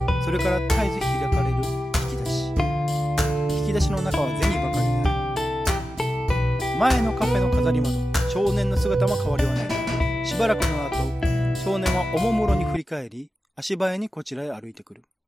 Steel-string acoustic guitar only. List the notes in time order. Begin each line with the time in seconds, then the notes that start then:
Already playing: B3 D4 G4 B4
0.39 E4
0.70 G4
1.01 E4
1.33 G4
1.63 E4
1.95 B3
2.26 E4
2.57 D3
2.88 D4
3.18 A4
3.49 D4
3.81 G4
3.97 A4
4.12 D4
4.42 C4
4.74 D4
5.36 E4
5.67 G4
5.98 E4
6.29 G4
6.59 E4
6.91 B3
7.22 B3
7.52 B3
7.85 G4
8.15 B4
8.46 G4
8.77 B4
9.08 G4
9.38 D4
9.69 G4
10.31 B3
10.62 E4
10.93 B3
11.24 G3
11.55 E4
11.87 B3
12.49 D3